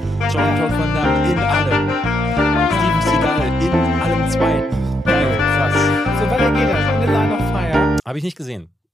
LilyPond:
<<
  \new Staff \with { instrumentName = "Upright piano" } { \time 4/4 \key g \dorian \tempo 4 = 179 r4 <d' g' bes'>8 r4. <d' g' bes'>8 r8 | r4 <d' g' bes'>8 r4. <d' g' bes'>8 r8 | r4 <c' e' a'>8 r4. <c' e' a'>8 r8 | r4 <c' e' a'>8 r4. <c' e' c''>8 r8 |
r4 <d' g' bes'>8 r4. <d' g' bes'>8 r8 | r4 <d' g' a'>8 r4. <d' g' bes'>8 r8 | }
  \new Staff \with { instrumentName = "Saxophone section" } { \time 4/4 \key g \dorian r8 bes8 bes4 d'4 c'4 | bes8 d'8 d'8 c'8 bes4 d'8 f'8 | e'4 e'8 d'8 c'2~ | c'2 r4 <a d'>8 <bes c' e'>8 |
<bes d'>4 <bes d'>4 <g c'>4 <g bes>8 <a c'>8 | <bes d'>8 <a c'>8 <g bes>2 r4 | }
  \new Staff \with { instrumentName = "Fingered electric bass" } { \clef bass \time 4/4 \key g \dorian g,,2 bes,,4 d,4 | g,,2 bes,,4 d,4 | a,,2 c,4 e,4 | a,,2 c,4 a,,8 g,,8 |
g,,2 bes,,4 d,4 | g,,2 bes,,4 d,4 | }
>>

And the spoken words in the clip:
Jean-Claude Van Damme in allem. Ja. Steven Seagal in allem Zweiten. Geil, krass. So weiter geht das. In the Line of Fire. Habe ich nicht gesehen.